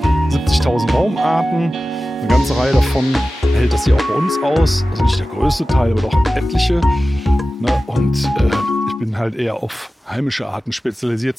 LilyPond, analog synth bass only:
\new Staff \with { instrumentName = "Analog synth bass" } { \clef bass \time 4/4 \key des \major \tempo 4 = 106 ees,8. ees,8 r16 des,16 r2 r16 | des,8. des,8 r16 c,16 r16 des,8. des,16 r4 | ges,,8. ges,,8 r16 f,,16 r16 ges,,8. aes,,8. bes,,8 | des,8. des,8 r16 c,16 r16 des,8. des,16 r4 | }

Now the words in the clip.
70.000 Baumarten. Eine ganze Reihe davon hält das hier auch bei uns aus. Also nicht der größte Teil, aber doch etliche. Ne? Und äh, ich bin halt eher auf heimische Arten spezialisiert.